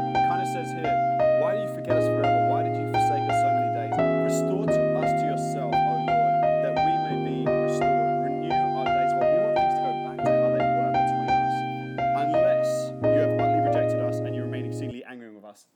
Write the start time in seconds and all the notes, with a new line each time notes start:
Already playing: C3 A#3 C4 D#4 G4 G5
0.15 G5
0.84 F5
1.19 D#5
1.89 A#2 C4 D#4 F4 G4 D#5
1.97 G#4
2.24 F5
2.94 G5
3.29 F5
3.92 F#5
3.97 E3 B3 C#4 F#4 G#4 E5
4.67 D#3 A#3 C4 F4 G4 D#5
5.03 F5
5.73 G5
6.08 F5
6.43 D#5
6.77 G5
7.10 D#3 A#3 C4 F4 G4
7.45 D3 B3 F4 G4 D#5
7.81 F5
8.50 G5
8.86 F5
9.21 D#5
9.56 G5
10.19 F5
10.23 C3 A#3 C4 D#4 G4 D#5
10.60 F5
10.94 G5
11.28 G5
11.98 F5
12.34 D#5
13.01 A#2 C4 D#4 F4 G#4 D#5
13.39 F5
13.67 D5
13.75 D#5